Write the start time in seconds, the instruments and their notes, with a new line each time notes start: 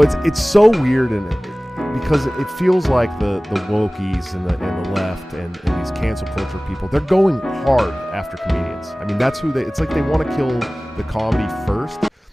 0.00 upright bass C#2, upright piano E3 B3 C#4 D#4 F#4, kick, ride
0.05 flugelhorn D#5
0.38 flugelhorn C#5, kick
0.62 ride
0.73 flugelhorn B4, cross-stick, hi-hat pedal, ride
1.31 upright bass B1, kick, ride
1.41 flugelhorn A#4, ride
1.46 flugelhorn B4
1.77 upright piano E3 B3 C#4 D#4 G#4
2.02 upright bass C#2, ride
2.13 cross-stick, hi-hat pedal, ride
2.38 cross-stick
2.72 ride
2.83 upright bass E2, upright piano E3 G#3 B3 D#4 F#4, kick, ride
2.87 flugelhorn G#4
3.21 kick
3.44 flugelhorn F#4, ride
3.56 cross-stick, hi-hat pedal, ride
3.92 flugelhorn F#4, cross-stick
4.13 upright bass D#2, kick, ride
4.26 ride
4.49 kick
4.60 upright piano E3 F#3 B3 D#4 F#4
4.67 upright piano G#3
4.84 upright bass E2, ride
4.96 cross-stick, hi-hat pedal, ride
5.32 cross-stick
5.54 ride
5.66 upright bass C#2, upright piano E3 B3 C#4 D#4 F#4, flugelhorn D#5, kick, ride
6.03 kick
6.26 ride
6.38 flugelhorn B4, cross-stick, hi-hat pedal, ride
6.74 cross-stick
6.96 upright bass B1, kick, ride
7.05 flugelhorn D5, ride
7.10 flugelhorn D#5
7.42 upright piano E3 B3 C#4 D#4 F#4, flugelhorn C#5
7.66 upright bass C#2, ride
7.75 flugelhorn E5, cross-stick, hi-hat pedal, ride
7.80 flugelhorn D#5
8.16 flugelhorn E5
8.37 flugelhorn E5, ride
8.48 upright bass E2, upright piano F#3 B3 E4 F#4 G#4, kick, ride
8.87 flugelhorn D#5
9.09 cross-stick, ride
9.20 cross-stick, hi-hat pedal, ride
9.58 flugelhorn C#5
9.78 upright bass D#2, kick, ride
9.89 upright bass C#2, upright piano E3 B3 C#4 D#4 G#4, ride
10.14 kick
10.24 upright piano B3 C#4 D#4 E4 F#4
10.49 upright bass B1, ride
10.61 upright bass D#2, cross-stick, hi-hat pedal, ride
10.97 upright bass D2, cross-stick
11.19 ride
11.30 upright bass C#2, upright piano E3 B3 C#4 D#4 F#4, flugelhorn F#4, kick, ride
11.68 flugelhorn G#4, kick
11.91 ride
12.03 snare, hi-hat pedal, ride